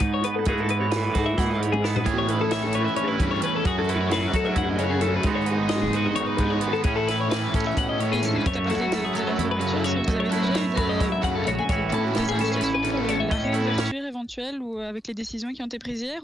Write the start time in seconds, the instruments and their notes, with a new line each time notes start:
Already playing: clean electric guitar G#3 B3 D#4 F#4 B4
0.00 clean electric guitar G#2, fingered electric bass G#2, kick, closed hi-hat
0.14 clean electric guitar C#5
0.24 clean electric guitar B3 B4, closed hi-hat
0.36 clean electric guitar A4
0.45 clean electric guitar G#2 E3 B3 E4 F#4 G#4, fingered electric bass G#2, kick, closed hi-hat
0.60 clean electric guitar A4
0.69 clean electric guitar E4 B4, closed hi-hat
0.80 clean electric guitar C#5
0.90 clean electric guitar E3 B4, snare, closed hi-hat
1.14 fingered electric bass G#2, clean electric guitar F#4 A4, kick, snare, closed hi-hat
1.26 clean electric guitar E5
1.37 fingered electric bass G#2, clean electric guitar E4 F#5, kick, snare, closed hi-hat
1.50 clean electric guitar D#5
1.60 clean electric guitar G#2 C#5, closed hi-hat
1.72 clean electric guitar G#4, high tom
1.84 clean electric guitar B3 A4, snare
1.96 clean electric guitar B4, floor tom
2.04 overdriven electric guitar A2 E3 A3 C#4 E4, clean electric guitar A2 G#4, fingered electric bass A2, kick, closed hi-hat
2.18 clean electric guitar C#5
2.28 overdriven electric guitar A3 C#4 E4, clean electric guitar E4 B4, closed hi-hat
2.41 clean electric guitar A4
2.50 overdriven electric guitar A2 E3 A3 C#4 E4, clean electric guitar E3 E5, snare, closed hi-hat
2.63 clean electric guitar A4
2.73 overdriven electric guitar A3 C#4 E4, clean electric guitar B4 C#5, closed hi-hat
2.85 clean electric guitar E5
2.96 clean electric guitar C#4 C#5, closed hi-hat
3.08 clean electric guitar E4 B4
3.18 clean electric guitar E2, fingered electric bass G2, overdriven electric guitar A3 C#4 E4, kick, closed hi-hat
3.31 clean electric guitar C#5
3.41 overdriven electric guitar E3 A3 C#4 E4, clean electric guitar C#4 B4, closed hi-hat
3.56 clean electric guitar A4
3.64 fingered electric bass F#2, clean electric guitar F#2 F#4 G#4, overdriven electric guitar F#3 A3 C#4 F#4, kick, closed hi-hat
3.78 clean electric guitar A4
3.87 overdriven electric guitar A3 C#4 F#4, clean electric guitar E4 B4, closed hi-hat
4.01 clean electric guitar C#5
4.10 clean electric guitar F#3 B4, overdriven electric guitar F#3 A3 C#4, snare, closed hi-hat
4.14 overdriven electric guitar F#4
4.33 fingered electric bass F#3, overdriven electric guitar A3 C#4 F#4, clean electric guitar F#4 A4, kick, closed hi-hat
4.46 clean electric guitar E5
4.55 fingered electric bass F#2, clean electric guitar E4 F#5, kick, closed hi-hat
4.69 clean electric guitar D#5
4.77 clean electric guitar C#3 C#5, overdriven electric guitar A3 C#4 F#4, closed hi-hat
4.90 clean electric guitar G#4
5.01 overdriven electric guitar F#3 A3 C#4 F#4, clean electric guitar A3 A4, closed hi-hat
5.14 clean electric guitar B4
5.23 overdriven electric guitar G#2 D#3 G#3 B3 D#4, fingered electric bass G#2, clean electric guitar G#2 G#3 D#4, kick, closed hi-hat
5.27 clean electric guitar B3 F#4
5.35 clean electric guitar C#5
5.46 overdriven electric guitar G#3 B3 D#4, clean electric guitar B4, closed hi-hat
5.50 clean electric guitar D#4
5.58 clean electric guitar G#4
5.68 overdriven electric guitar G#2 D#3 G#3 B3 D#4, clean electric guitar G#3 D#5, snare, closed hi-hat
5.82 clean electric guitar G#4
5.91 overdriven electric guitar G#3 B3 D#4, clean electric guitar B4, closed hi-hat
5.96 clean electric guitar F#4
6.06 clean electric guitar D#5
6.16 clean electric guitar D#4 C#5, closed hi-hat
6.27 clean electric guitar B4
6.38 fingered electric bass G#2, clean electric guitar G#2, overdriven electric guitar G#3 B3 D#4, kick, closed hi-hat
6.50 clean electric guitar C#5
6.61 overdriven electric guitar D#3 G#3 B3 D#4, clean electric guitar B3 B4, closed hi-hat
6.73 clean electric guitar A4
6.84 overdriven electric guitar A2 E3 A3 C#4 E4, fingered electric bass A2, clean electric guitar A2 C#4 G#4, kick, closed hi-hat
6.96 clean electric guitar E4 A4
7.07 overdriven electric guitar A3 C#4 E4, clean electric guitar E4 B4, snare, closed hi-hat
7.21 clean electric guitar C#5
7.28 overdriven electric guitar A2 E3 A3 C#4 E4, clean electric guitar E3 B4, snare, closed hi-hat
7.52 fingered electric bass A2, overdriven electric guitar A3 C#4 E4, clean electric guitar C#4 A4, kick, closed hi-hat
7.67 clean electric guitar E5
7.77 fingered electric bass A2, clean electric guitar B2 F#5, kick, closed hi-hat
7.89 clean electric guitar D#5
7.98 overdriven electric guitar A3 C#4 E4, clean electric guitar C#5, closed hi-hat
8.02 clean electric guitar A2
8.12 clean electric guitar G#4
8.20 clean electric guitar G#2, overdriven electric guitar E3 A3 C#4 E4, closed hi-hat
8.25 clean electric guitar A4
8.36 clean electric guitar B4
8.46 fingered electric bass F#2, clean electric guitar F#2 A3 C#5, kick, closed hi-hat
8.68 overdriven electric guitar F#3 A3 C#4 F#4, fingered electric bass F#3, clean electric guitar E4 A4, snare, closed hi-hat
8.82 clean electric guitar F#4
8.92 clean electric guitar A3 A4, snare, closed hi-hat
9.05 clean electric guitar G#4
9.13 clean electric guitar F#3 A4, overdriven electric guitar F#3 A3 C#4 F#4, closed hi-hat
9.27 clean electric guitar B4
9.37 fingered electric bass F#2, clean electric guitar E4 A4, closed hi-hat
9.51 clean electric guitar B4
9.60 clean electric guitar C#3, overdriven electric guitar F#3 A3 C#4 F#4, closed hi-hat
9.74 clean electric guitar A4
9.84 clean electric guitar F#4 C#5, closed hi-hat
9.96 clean electric guitar E5
10.07 clean electric guitar F#2 A3 D#5, fingered electric bass F#3, kick, closed hi-hat
10.20 clean electric guitar C#5
10.29 overdriven electric guitar F#3 A3 C#4 F#4, clean electric guitar E4 A4, snare, closed hi-hat
10.42 clean electric guitar B4
10.54 clean electric guitar A3 C#5, snare, closed hi-hat
10.76 fingered electric bass F#2, overdriven electric guitar F#3 A3 C#4 F#4, clean electric guitar F#3 B4, kick, closed hi-hat
10.89 clean electric guitar D#5
11.00 fingered electric bass F#3, clean electric guitar E4 C#5, kick, snare, closed hi-hat
11.12 clean electric guitar E5
11.22 fingered electric bass F#2, clean electric guitar C#3 F#5, overdriven electric guitar F#3 A3 C#4 F#4, kick, closed hi-hat
11.35 clean electric guitar A4
11.46 fingered electric bass A#1, clean electric guitar F#4 C#5, closed hi-hat
11.59 clean electric guitar G#5
11.69 fingered electric bass A1, clean electric guitar A2 E3 C#4 E4 C#5, kick, closed hi-hat
11.73 clean electric guitar F#4
11.90 fingered electric bass A2, overdriven electric guitar A3 C#4 E4 A4, clean electric guitar E4, closed hi-hat
11.94 clean electric guitar A4
12.05 clean electric guitar F#4
12.15 clean electric guitar C#4 A4, snare, closed hi-hat
12.29 clean electric guitar G#4
12.36 clean electric guitar E3, overdriven electric guitar A3 C#4 E4 A4, snare, closed hi-hat
12.41 clean electric guitar A4
12.52 clean electric guitar B4
12.61 fingered electric bass A1, clean electric guitar E4 A4, closed hi-hat
12.74 clean electric guitar B4
12.83 clean electric guitar E2, overdriven electric guitar A3 C#4 E4 A4, closed hi-hat
12.97 clean electric guitar A4
13.08 clean electric guitar A4 C#5, closed hi-hat
13.20 clean electric guitar E5
13.30 clean electric guitar A2 C#4 D#5, fingered electric bass A2, kick, closed hi-hat
13.44 clean electric guitar C#5
13.53 overdriven electric guitar A3 C#4 E4 A4, clean electric guitar E4 A4, closed hi-hat
13.67 clean electric guitar B4
13.78 clean electric guitar C#4 C#5, snare, closed hi-hat